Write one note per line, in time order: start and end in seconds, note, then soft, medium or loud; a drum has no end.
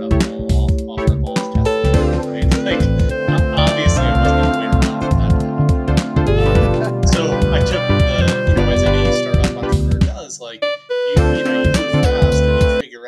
0.00 1.61 A3 medium
0.00 1.61 E4 medium
0.00 1.61 G4 medium
0.00 1.05 C#5 medium
0.11 0.19 C#2 medium
0.11 0.19 E4 medium
0.11 0.19 G4 medium
0.11 0.19 A4 medium
0.11 0.20 C#5 medium
0.11 kick medium
0.11 closed hi-hat soft
0.21 snare loud
0.21 clap medium
0.21 closed hi-hat medium
0.39 muted fingered electric bass stroke soft
0.49 0.64 C2 medium
0.49 kick loud
0.49 open hi-hat medium
0.68 kick loud
0.68 closed hi-hat medium
0.79 closed hi-hat medium
0.97 1.06 E4 medium
0.97 1.06 G4 medium
0.97 1.06 A4 medium
0.97 1.06 C#5 medium
0.97 muted fingered electric bass stroke soft
1.07 1.22 C#2 medium
1.07 kick medium
1.07 closed hi-hat medium
1.27 1.36 B4 medium
1.27 1.36 G5 medium
1.27 closed hi-hat soft
1.36 1.64 B5 medium
1.36 snare loud
1.36 clap medium
1.36 closed hi-hat medium
1.55 1.63 A2 medium
1.55 kick medium
1.65 2.19 A4 loud
1.65 1.83 C#5 medium
1.65 1.83 A5 medium
1.65 open hi-hat medium
1.84 1.91 C#2 medium
1.84 2.12 B4 medium
1.84 2.12 G5 medium
1.84 snare medium
1.84 closed hi-hat medium
1.93 2.16 D2 loud
1.93 9.98 D3 medium
1.93 6.23 A3 medium
1.93 4.20 C4 medium
1.93 6.22 C4 medium
1.93 2.21 D4 loud
1.93 2.21 F4 medium
1.93 9.97 F4 medium
1.93 4.21 F4 medium
1.93 2.21 A4 medium
1.93 4.21 A4 medium
1.93 2.21 C5 loud
1.93 4.21 D5 medium
1.93 kick loud
1.93 closed hi-hat medium
1.93 crash loud
2.13 snare medium
2.23 closed hi-hat medium
2.42 2.49 C2 medium
2.42 kick loud
2.42 closed hi-hat soft
2.52 3.06 B4 medium
2.52 snare loud
2.52 clap medium
2.52 closed hi-hat medium
2.70 2.79 D4 medium
2.70 2.79 F4 medium
2.70 2.79 A4 medium
2.70 2.79 C5 medium
2.70 muted fingered electric bass stroke soft
2.80 3.03 A1 medium
2.80 kick medium
2.80 closed hi-hat medium
2.99 kick loud
2.99 closed hi-hat soft
3.09 3.54 C5 loud
3.09 muted fingered electric bass stroke soft
3.09 closed hi-hat medium
3.28 3.36 D3 loud
3.28 3.36 D4 medium
3.28 3.37 F4 medium
3.28 3.37 A4 medium
3.28 3.37 C5 medium
3.38 kick loud
3.38 closed hi-hat medium
3.57 3.65 D2 medium
3.57 3.99 D5 loud
3.57 closed hi-hat soft
3.67 snare loud
3.67 clap medium
3.67 closed hi-hat medium
3.86 3.93 F2 medium
3.86 kick medium
3.96 4.11 B1 medium
3.96 4.12 D4 medium
3.96 4.13 F4 medium
3.96 4.13 A4 medium
3.96 4.13 C5 medium
3.96 5.12 F5 loud
3.96 closed hi-hat medium
4.15 4.23 C2 medium
4.15 closed hi-hat medium
4.24 4.47 D2 loud
4.24 6.22 C4 medium
4.24 4.52 D4 medium
4.24 6.22 F4 medium
4.24 4.52 F4 medium
4.24 4.52 A4 medium
4.24 6.23 A4 medium
4.24 4.52 C5 loud
4.24 6.23 F5 medium
4.24 closed hi-hat medium
4.43 snare medium
4.54 closed hi-hat medium
4.72 4.80 C2 medium
4.72 kick medium
4.72 closed hi-hat soft
4.82 snare loud
4.82 clap medium
4.82 closed hi-hat medium
5.01 5.10 D4 medium
5.01 5.10 F4 medium
5.01 5.10 A4 medium
5.01 5.10 C5 medium
5.01 muted fingered electric bass stroke soft
5.11 5.33 A1 medium
5.11 kick medium
5.11 closed hi-hat medium
5.30 kick loud
5.30 closed hi-hat soft
5.40 muted fingered electric bass stroke soft
5.40 closed hi-hat medium
5.59 5.67 D3 loud
5.69 kick loud
5.69 closed hi-hat medium
5.87 5.96 D2 medium
5.87 5.96 D4 medium
5.87 5.96 F4 medium
5.87 5.96 A4 medium
5.87 5.96 C5 medium
5.87 closed hi-hat soft
5.97 snare loud
5.97 clap medium
5.97 closed hi-hat medium
6.16 6.24 D3 loud
6.16 6.25 D4 medium
6.16 6.25 F4 medium
6.16 6.25 A4 medium
6.16 6.25 C5 medium
6.16 kick medium
6.25 6.71 G1 medium
6.25 8.53 B2 medium
6.25 9.98 B2 medium
6.25 9.98 G3 medium
6.25 8.53 F4 medium
6.25 8.54 G4 medium
6.25 6.80 A4 loud
6.25 8.54 D5 medium
6.25 closed hi-hat medium
6.45 6.54 D4 medium
6.45 6.54 F4 medium
6.45 6.54 G4 medium
6.45 6.54 B4 medium
6.45 closed hi-hat medium
6.55 6.82 D4 loud
6.55 6.82 F4 medium
6.55 6.82 G4 medium
6.55 6.83 B4 loud
6.55 kick loud
6.55 closed hi-hat medium
6.74 snare medium
6.84 closed hi-hat medium
7.03 7.11 B1 loud
7.03 kick loud
7.03 closed hi-hat soft
7.13 7.74 B4 loud
7.13 snare loud
7.13 clap medium
7.13 closed hi-hat medium
7.31 7.40 D4 medium
7.31 7.40 F4 medium
7.31 7.40 G4 medium
7.31 7.41 B4 medium
7.31 muted fingered electric bass stroke soft
7.42 7.64 D2 medium
7.42 kick loud
7.42 closed hi-hat medium
7.61 kick medium
7.61 closed hi-hat medium
7.70 8.23 D5 loud
7.70 muted fingered electric bass stroke soft
7.70 closed hi-hat medium
7.89 7.97 G2 loud
7.89 7.98 D4 medium
7.89 7.98 F4 medium
7.89 7.98 G4 medium
7.89 7.98 B4 medium
8.00 kick loud
8.00 closed hi-hat medium
8.18 8.26 F2 medium
8.18 8.60 C5 loud
8.18 closed hi-hat soft
8.28 snare loud
8.28 clap medium
8.28 closed hi-hat medium
8.47 8.55 F1 medium
8.47 kick medium
8.56 8.72 G1 medium
8.56 9.98 B3 medium
8.56 8.74 D4 medium
8.56 8.74 F4 medium
8.56 9.99 F4 medium
8.56 8.74 G4 medium
8.56 9.99 G4 medium
8.56 8.74 B4 medium
8.56 9.99 D5 medium
8.56 9.73 D5 loud
8.56 closed hi-hat medium
8.76 8.84 F1 medium
8.76 closed hi-hat medium
8.85 9.08 G1 loud
8.85 9.13 D4 loud
8.85 9.13 F4 medium
8.85 9.13 G4 medium
8.85 9.13 B4 loud
8.85 closed hi-hat medium
9.05 snare medium
9.15 closed hi-hat medium
9.34 9.41 G1 medium
9.34 kick loud
9.34 closed hi-hat soft
9.44 snare loud
9.44 clap medium
9.44 closed hi-hat medium
9.62 9.71 D4 medium
9.62 9.71 F4 medium
9.62 9.71 G4 medium
9.62 9.72 B4 medium
9.62 muted fingered electric bass stroke soft
9.72 9.95 D2 medium
9.72 kick medium
9.72 open hi-hat medium
9.91 kick medium
9.91 closed hi-hat medium
10.01 kick loud
10.01 snare medium
10.62 10.75 D5 loud
10.90 11.21 B4 loud
11.16 11.31 D2 loud
11.16 12.81 D3 medium
11.16 12.81 A3 medium
11.16 12.81 C4 medium
11.16 11.33 C4 medium
11.16 12.81 C4 medium
11.16 11.33 D4 medium
11.16 12.81 F4 medium
11.16 11.33 F4 medium
11.16 12.81 F4 medium
11.16 11.33 A4 loud
11.16 12.81 A4 medium
11.16 11.78 C5 loud
11.16 12.81 D5 medium
11.16 kick loud
11.16 closed hi-hat medium
11.16 crash loud
11.16 tambourine medium
11.35 snare medium
11.45 11.62 C4 medium
11.45 11.62 D4 medium
11.45 11.62 F4 medium
11.45 11.62 A4 medium
11.45 closed hi-hat medium
11.45 tambourine medium
11.64 11.72 D2 medium
11.64 kick loud
11.64 closed hi-hat soft
11.74 12.07 D5 loud
11.74 muted fingered electric bass stroke soft
11.74 snare loud
11.74 clap medium
11.74 closed hi-hat medium
11.74 tambourine loud
11.93 12.01 D3 medium
11.93 12.02 C4 medium
11.93 12.02 D4 medium
11.93 12.02 F4 medium
11.93 12.02 A4 medium
12.03 12.81 B4 loud
12.03 kick loud
12.03 closed hi-hat medium
12.03 tambourine medium
12.22 12.30 D2 medium
12.22 kick loud
12.22 closed hi-hat soft
12.32 12.55 D2 medium
12.32 closed hi-hat medium
12.32 tambourine medium
12.61 kick loud
12.61 closed hi-hat medium
12.61 tambourine medium